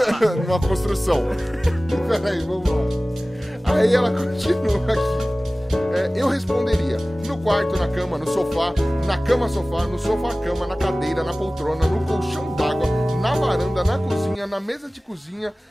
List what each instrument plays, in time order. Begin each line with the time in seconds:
0.11 snare
0.24 high tom
0.37 mid tom
0.49 floor tom
0.62 upright bass A1, nylon-string guitar A3 C#4 F#4 B4, kick, closed hi-hat, shaker
0.87 closed hi-hat, shaker
1.13 nylon-string guitar C#4 F#4 B4, cross-stick, closed hi-hat, shaker
1.38 kick, closed hi-hat, shaker
1.64 upright bass E2, nylon-string guitar E3, kick, closed hi-hat, shaker
1.89 nylon-string guitar C#4 F#4 B4, cross-stick, closed hi-hat, shaker
2.15 closed hi-hat, shaker
2.40 kick, closed hi-hat, shaker
2.65 upright bass B1, nylon-string guitar B3 D4 A4 C#5, kick, cross-stick, closed hi-hat, shaker
2.90 closed hi-hat, shaker
3.16 closed hi-hat, shaker
3.42 kick, closed hi-hat, shaker
3.66 upright bass F#2, nylon-string guitar F#3 D4 A4 C#5, kick, cross-stick, closed hi-hat, shaker
3.92 nylon-string guitar D4 A4 C#5, closed hi-hat, shaker
4.17 closed hi-hat, shaker
4.43 nylon-string guitar D#4 A4 C#5, kick, cross-stick, closed hi-hat, shaker
4.69 upright bass B1, nylon-string guitar B3, kick, closed hi-hat, shaker
4.94 nylon-string guitar D#4 A4 C#5, closed hi-hat, shaker
5.20 cross-stick, closed hi-hat, shaker
5.45 kick, closed hi-hat, shaker
5.70 upright bass F#2, nylon-string guitar F#3 D#4 A4 C#5, kick, closed hi-hat, shaker
5.96 cross-stick, closed hi-hat, shaker
6.22 closed hi-hat, shaker
6.47 nylon-string guitar D4 A4 C#5, kick, closed hi-hat, shaker
6.73 upright bass E2, nylon-string guitar E3, kick, cross-stick, closed hi-hat, shaker
6.99 closed hi-hat, shaker
7.24 closed hi-hat, shaker
7.50 nylon-string guitar D4 A4 C#5, kick, closed hi-hat, shaker
7.75 upright bass B1, nylon-string guitar B2, kick, cross-stick, closed hi-hat, shaker
8.00 closed hi-hat, shaker
8.26 nylon-string guitar D4 A4 C#5, closed hi-hat, shaker
8.52 kick, cross-stick, closed hi-hat, shaker
8.75 upright bass C#2, nylon-string guitar C#3 B3 E4 G#4, vibraphone G#4 C#5 E5, kick, closed hi-hat, shaker
8.81 vibraphone B5
9.03 closed hi-hat, shaker
9.28 nylon-string guitar B3 E4 G#4, cross-stick, closed hi-hat, shaker
9.53 kick, closed hi-hat, shaker
9.78 upright bass G#1, nylon-string guitar G#3, kick, closed hi-hat, shaker
10.02 nylon-string guitar B3 E4 G#4, vibraphone G#4 C#5 E5 G#5, cross-stick, closed hi-hat, shaker
10.30 closed hi-hat, shaker
10.55 kick, closed hi-hat, shaker
10.80 upright bass C#2, nylon-string guitar C#3 B3 F#4 G4, vibraphone C#5 F#5, kick, cross-stick, closed hi-hat, shaker
10.84 vibraphone B5
11.06 closed hi-hat, shaker
11.32 closed hi-hat, shaker
11.57 kick, closed hi-hat, shaker
11.82 upright bass E2, nylon-string guitar C#3 B3 F#4 G4, kick, cross-stick, closed hi-hat, shaker
12.08 nylon-string guitar B3 F#4 G4, vibraphone B5, closed hi-hat, shaker
12.33 vibraphone G5, closed hi-hat, shaker
12.58 nylon-string guitar A3 D#4 G4, vibraphone E5, kick, cross-stick, closed hi-hat, shaker
12.81 upright bass B1, nylon-string guitar B2, vibraphone A4 D#5, kick, closed hi-hat, shaker
12.86 vibraphone G5 B5
13.09 closed hi-hat, shaker
13.34 nylon-string guitar A3 D#4 G4, cross-stick, closed hi-hat, shaker
13.60 kick, closed hi-hat, shaker
13.85 upright bass F#2, kick, closed hi-hat, shaker
14.10 nylon-string guitar A3 D#4 G4, cross-stick, closed hi-hat, shaker